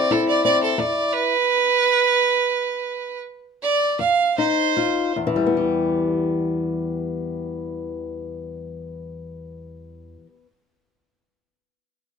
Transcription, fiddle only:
0.00 0.13 D5 medium
0.12 0.27 A4 medium
0.28 0.44 D5 medium
0.45 0.60 D5 loud
0.63 0.80 A4 medium
0.79 1.15 D5 medium
1.13 3.21 B4 loud
3.63 3.98 D5 medium
4.00 4.36 F5 medium
4.38 5.14 C5 loud

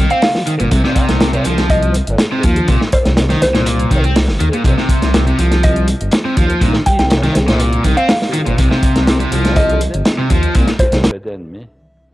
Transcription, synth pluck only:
0.11 0.18 F5 medium
0.22 0.31 F5 medium
1.70 1.83 D#5 medium
2.93 3.06 C5 medium
3.42 3.79 C5 medium
5.64 5.76 D#5 medium
6.86 6.94 G5 medium
6.99 7.07 G5 medium
7.97 8.05 F5 medium
8.09 8.18 F5 medium
9.56 9.69 D#5 medium
10.80 10.92 C5 medium

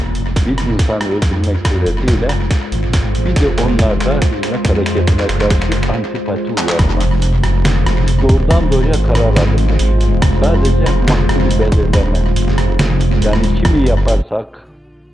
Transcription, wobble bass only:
0.00 0.77 F1 medium
1.22 1.85 F2 medium
1.86 2.49 F1 loud
2.72 3.35 G#1 medium
3.36 4.20 F1 loud
4.65 5.27 F2 loud
5.29 5.92 F1 loud
6.79 7.42 F1 loud
7.43 7.85 F1 medium
7.86 8.28 F1 loud
8.29 8.92 D#1 loud
8.93 9.78 G#1 loud
9.79 10.20 G#1 medium
10.22 10.85 F1 loud
10.86 11.28 F1 medium
11.29 11.70 F1 medium
11.72 12.35 D#1 loud
12.36 13.20 F1 loud
13.22 13.63 D#1 loud
13.65 14.24 F#1 loud

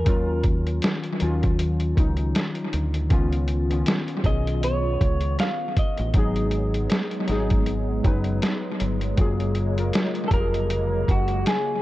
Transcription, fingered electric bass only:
0.07 0.79 D#2 loud
1.22 1.93 D#2 medium
1.98 2.32 C#2 loud
2.74 3.08 D2 medium
3.11 3.83 C#2 loud
4.25 4.96 B1 medium
5.02 5.36 C#2 loud
5.99 6.13 A1 loud
6.15 6.87 G#1 loud
7.29 8.01 G#1 medium
8.05 8.39 F#1 loud
8.81 9.15 G1 medium
9.19 9.90 F#1 loud
10.32 11.04 F1 medium
11.09 11.43 F#1 loud

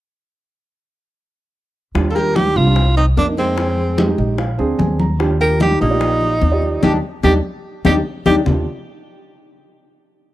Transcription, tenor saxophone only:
2.11 2.16 A4 medium
2.15 2.37 A#4 loud
2.36 2.58 G4 loud
2.56 2.96 F4 medium
2.97 3.06 D#4 medium
3.18 3.27 D4 medium
3.38 4.15 C4 medium
5.41 5.60 A#4 loud
5.62 5.80 G4 loud
5.82 6.79 D#4 medium
6.84 6.93 G4 medium
7.24 7.34 G4 medium
7.86 7.95 G4 medium
8.26 8.36 G4 medium

